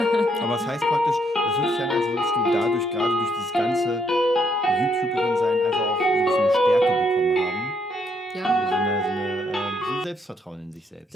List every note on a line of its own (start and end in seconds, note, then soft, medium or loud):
0.00 0.27 A#4 medium
0.27 0.79 G#4 medium
0.82 1.33 A#4 medium
1.36 1.64 G#4 medium
1.63 1.91 F4 medium
1.90 2.17 A#4 medium
2.17 2.45 G#4 medium
2.45 2.97 F4 medium
3.00 3.51 G#4 medium
3.55 4.06 F4 medium
4.09 4.35 B4 medium
4.36 4.63 G#4 medium
4.63 5.15 F#4 medium
5.17 5.69 A#4 medium
5.73 6.00 G#4 medium
6.00 6.27 F#4 medium
6.27 6.54 C#5 medium
6.54 6.82 B4 medium
6.82 7.36 F#4 medium
7.36 7.90 G#4 medium
7.90 8.42 F#4 medium
8.45 8.71 F#4 medium
8.72 9.00 G#4 medium
9.00 9.54 F#4 medium
9.54 9.81 G#4 medium
9.81 10.04 F#4 medium